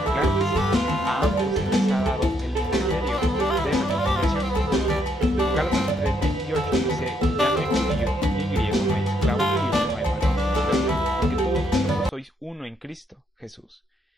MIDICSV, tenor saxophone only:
0, 0, Header, 1, 2, 480
1, 0, Start_track
1, 0, Key_signature, 0, "major"
1, 0, Tempo, 333148
1, 336, Time_signature, 12, 3, 24, 8
1, 17419, End_track
2, 0, Start_track
2, 0, Title_t, "Tenor saxophone"
2, 0, Program_c, 0, 66
2, 98, Note_on_c, 0, 64, 90
2, 586, Note_on_c, 0, 65, 88
2, 608, Note_off_c, 0, 64, 0
2, 834, Note_on_c, 0, 67, 83
2, 855, Note_off_c, 0, 65, 0
2, 1074, Note_on_c, 0, 65, 88
2, 1095, Note_off_c, 0, 67, 0
2, 2024, Note_off_c, 0, 65, 0
2, 3924, Note_on_c, 0, 57, 82
2, 4050, Note_on_c, 0, 54, 61
2, 4072, Note_off_c, 0, 57, 0
2, 4188, Note_on_c, 0, 55, 64
2, 4210, Note_off_c, 0, 54, 0
2, 4344, Note_on_c, 0, 59, 70
2, 4365, Note_off_c, 0, 55, 0
2, 4450, Note_on_c, 0, 62, 98
2, 4472, Note_off_c, 0, 59, 0
2, 4586, Note_on_c, 0, 60, 72
2, 4608, Note_off_c, 0, 62, 0
2, 4716, Note_on_c, 0, 59, 71
2, 4738, Note_off_c, 0, 60, 0
2, 4811, Note_on_c, 0, 60, 72
2, 4833, Note_off_c, 0, 59, 0
2, 4911, Note_on_c, 0, 62, 91
2, 4933, Note_off_c, 0, 60, 0
2, 5043, Note_on_c, 0, 65, 93
2, 5065, Note_off_c, 0, 62, 0
2, 5173, Note_on_c, 0, 64, 76
2, 5194, Note_off_c, 0, 65, 0
2, 5269, Note_on_c, 0, 55, 60
2, 5291, Note_off_c, 0, 64, 0
2, 5369, Note_on_c, 0, 59, 81
2, 5391, Note_off_c, 0, 55, 0
2, 5513, Note_on_c, 0, 62, 73
2, 5534, Note_off_c, 0, 59, 0
2, 5611, Note_on_c, 0, 64, 77
2, 5633, Note_off_c, 0, 62, 0
2, 5742, Note_on_c, 0, 65, 78
2, 5763, Note_off_c, 0, 64, 0
2, 5852, Note_on_c, 0, 67, 94
2, 5874, Note_off_c, 0, 65, 0
2, 5996, Note_on_c, 0, 65, 75
2, 6017, Note_off_c, 0, 67, 0
2, 6126, Note_on_c, 0, 64, 73
2, 6148, Note_off_c, 0, 65, 0
2, 6262, Note_on_c, 0, 62, 69
2, 6284, Note_off_c, 0, 64, 0
2, 6382, Note_on_c, 0, 60, 80
2, 6404, Note_off_c, 0, 62, 0
2, 6480, Note_on_c, 0, 59, 73
2, 6501, Note_off_c, 0, 60, 0
2, 6598, Note_on_c, 0, 60, 76
2, 6620, Note_off_c, 0, 59, 0
2, 6720, Note_on_c, 0, 59, 70
2, 6742, Note_off_c, 0, 60, 0
2, 6851, Note_on_c, 0, 57, 76
2, 6872, Note_off_c, 0, 59, 0
2, 6920, Note_on_c, 0, 56, 67
2, 6941, Note_off_c, 0, 57, 0
2, 7037, Note_off_c, 0, 56, 0
2, 7046, Note_on_c, 0, 55, 73
2, 7193, Note_off_c, 0, 55, 0
2, 7766, Note_on_c, 0, 62, 87
2, 8042, Note_on_c, 0, 60, 78
2, 8063, Note_off_c, 0, 62, 0
2, 8256, Note_off_c, 0, 60, 0
2, 8264, Note_on_c, 0, 60, 87
2, 8484, Note_off_c, 0, 60, 0
2, 10651, Note_on_c, 0, 62, 112
2, 10897, Note_on_c, 0, 60, 85
2, 10919, Note_off_c, 0, 62, 0
2, 11137, Note_off_c, 0, 60, 0
2, 11167, Note_on_c, 0, 60, 83
2, 11376, Note_off_c, 0, 60, 0
2, 13531, Note_on_c, 0, 65, 105
2, 13785, Note_on_c, 0, 64, 82
2, 13806, Note_off_c, 0, 65, 0
2, 14006, Note_off_c, 0, 64, 0
2, 14015, Note_on_c, 0, 62, 96
2, 14159, Note_off_c, 0, 62, 0
2, 14730, Note_on_c, 0, 60, 74
2, 14937, Note_off_c, 0, 60, 0
2, 14946, Note_on_c, 0, 62, 92
2, 15675, Note_on_c, 0, 64, 89
2, 15697, Note_off_c, 0, 62, 0
2, 16164, Note_off_c, 0, 64, 0
2, 17130, Note_on_c, 0, 59, 75
2, 17348, Note_on_c, 0, 60, 82
2, 17369, Note_off_c, 0, 59, 0
2, 17419, Note_off_c, 0, 60, 0
2, 17419, End_track
0, 0, End_of_file